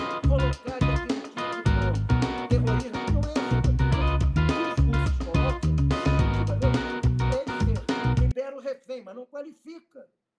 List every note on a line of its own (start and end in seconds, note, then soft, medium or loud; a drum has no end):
0.00 0.16 F4 medium
0.00 0.17 B4 medium
0.00 0.17 D#5 medium
0.11 closed hi-hat soft
0.23 0.49 C#2 medium
0.23 muted clean electric guitar stroke soft
0.23 kick medium
0.23 closed hi-hat medium
0.39 0.50 F4 medium
0.39 0.50 B4 medium
0.39 0.51 F5 medium
0.39 closed hi-hat medium
0.51 muted clean electric guitar stroke soft
0.51 closed hi-hat medium
0.67 muted clean electric guitar stroke soft
0.67 muted fingered electric bass stroke soft
0.67 snare soft
0.67 closed hi-hat soft
0.81 0.94 C#2 medium
0.81 1.03 F4 medium
0.81 0.96 B4 loud
0.81 0.95 D#5 medium
0.81 kick medium
0.81 closed hi-hat medium
0.96 muted clean electric guitar stroke soft
0.96 closed hi-hat medium
1.09 muted clean electric guitar stroke soft
1.09 snare medium
1.09 closed hi-hat medium
1.24 muted clean electric guitar stroke medium
1.24 closed hi-hat soft
1.37 1.59 F4 medium
1.37 1.52 B4 medium
1.37 1.51 D#5 medium
1.37 closed hi-hat medium
1.53 muted clean electric guitar stroke soft
1.53 closed hi-hat medium
1.65 2.04 G#1 loud
1.65 1.87 B3 medium
1.65 1.87 F#4 medium
1.65 1.88 A#4 loud
1.65 kick loud
1.65 closed hi-hat loud
1.82 closed hi-hat soft
1.94 muted clean electric guitar stroke soft
1.94 closed hi-hat medium
2.09 2.22 B1 medium
2.09 2.21 B3 medium
2.09 2.22 F#4 medium
2.09 2.22 A#4 medium
2.09 kick medium
2.09 closed hi-hat soft
2.22 2.44 B3 medium
2.22 2.44 F#4 medium
2.22 2.44 A#4 medium
2.22 snare medium
2.22 closed hi-hat loud
2.38 closed hi-hat soft
2.51 2.76 B1 loud
2.51 muted clean electric guitar stroke soft
2.51 kick medium
2.51 closed hi-hat medium
2.67 2.78 B3 medium
2.67 2.78 F#4 medium
2.67 2.79 A#4 medium
2.67 closed hi-hat medium
2.80 muted clean electric guitar stroke soft
2.80 closed hi-hat medium
2.94 3.07 B3 medium
2.94 3.08 F#4 medium
2.94 3.09 A#4 medium
2.94 muted fingered electric bass stroke soft
2.94 snare soft
2.94 closed hi-hat soft
3.08 3.21 G#1 loud
3.08 muted clean electric guitar stroke soft
3.08 kick medium
3.08 closed hi-hat medium
3.23 muted clean electric guitar stroke soft
3.23 closed hi-hat medium
3.36 3.58 B3 medium
3.36 3.58 F#4 medium
3.36 3.58 A#4 medium
3.36 snare medium
3.36 closed hi-hat medium
3.51 3.63 B1 medium
3.51 closed hi-hat soft
3.64 3.78 B1 medium
3.64 muted clean electric guitar stroke soft
3.64 kick medium
3.64 closed hi-hat medium
3.79 3.92 C2 medium
3.79 3.96 B3 soft
3.79 3.92 F#4 medium
3.79 3.92 A#4 medium
3.79 closed hi-hat medium
3.92 4.31 C#2 loud
3.92 4.14 F4 medium
3.92 4.14 B4 medium
3.92 4.14 D#5 loud
3.92 kick loud
3.92 closed hi-hat loud
4.07 closed hi-hat soft
4.21 muted clean electric guitar stroke soft
4.21 kick loud
4.21 closed hi-hat medium
4.36 4.48 D#2 medium
4.36 4.48 F4 medium
4.36 4.49 B4 medium
4.36 4.50 F5 medium
4.36 closed hi-hat medium
4.49 4.71 F4 medium
4.49 4.71 B4 loud
4.49 4.71 D#5 medium
4.49 snare loud
4.49 closed hi-hat loud
4.64 closed hi-hat soft
4.77 5.03 C#2 medium
4.77 muted clean electric guitar stroke soft
4.77 kick medium
4.77 closed hi-hat medium
4.93 5.05 F4 medium
4.93 5.05 B4 medium
4.93 5.07 F5 medium
4.93 closed hi-hat medium
5.06 muted clean electric guitar stroke soft
5.06 kick medium
5.06 closed hi-hat medium
5.20 muted clean electric guitar stroke soft
5.20 muted fingered electric bass stroke soft
5.20 snare soft
5.20 closed hi-hat soft
5.34 5.48 C#2 loud
5.34 5.56 F4 medium
5.34 5.50 B4 medium
5.34 5.49 D#5 medium
5.34 kick medium
5.34 closed hi-hat medium
5.49 muted clean electric guitar stroke soft
5.49 closed hi-hat medium
5.63 5.76 D#2 medium
5.63 muted clean electric guitar stroke soft
5.63 closed hi-hat medium
5.78 5.90 C#2 medium
5.78 muted clean electric guitar stroke soft
5.78 closed hi-hat soft
5.91 6.06 F4 medium
5.91 6.05 B4 medium
5.91 6.04 D#5 medium
5.91 snare medium
5.91 open hi-hat medium
6.05 6.18 C#2 medium
6.05 6.19 F4 soft
6.05 6.19 B4 medium
6.05 6.22 D#5 medium
6.05 snare medium
6.05 closed hi-hat medium
6.19 6.58 G#1 loud
6.19 6.41 B3 medium
6.19 6.41 F#4 medium
6.19 6.41 A#4 medium
6.19 kick loud
6.19 closed hi-hat medium
6.34 closed hi-hat soft
6.47 muted clean electric guitar stroke soft
6.47 closed hi-hat medium
6.62 6.75 B1 medium
6.62 6.74 B3 medium
6.62 6.75 F#4 medium
6.62 6.76 A#4 medium
6.62 kick loud
6.62 closed hi-hat medium
6.74 6.97 B3 medium
6.74 6.98 F#4 medium
6.74 6.98 A#4 medium
6.74 snare loud
6.74 closed hi-hat loud
6.90 closed hi-hat soft
7.03 7.29 B1 loud
7.03 muted clean electric guitar stroke soft
7.03 kick medium
7.03 closed hi-hat medium
7.19 7.33 B3 medium
7.19 7.33 F#4 medium
7.19 7.33 A#4 medium
7.19 closed hi-hat medium
7.32 muted clean electric guitar stroke soft
7.32 closed hi-hat medium
7.47 7.60 B3 medium
7.47 7.61 F#4 medium
7.47 7.62 A#4 medium
7.47 muted fingered electric bass stroke soft
7.47 snare soft
7.47 closed hi-hat soft
7.60 7.74 G#1 medium
7.60 muted clean electric guitar stroke soft
7.60 kick medium
7.60 closed hi-hat medium
7.75 muted clean electric guitar stroke soft
7.75 closed hi-hat medium
7.89 8.11 B3 medium
7.89 8.11 F#4 medium
7.89 8.12 A#4 medium
7.89 snare medium
7.89 closed hi-hat medium
8.04 8.16 B1 medium
8.04 closed hi-hat soft
8.17 8.31 B1 medium
8.17 muted clean electric guitar stroke soft
8.17 kick medium
8.17 closed hi-hat medium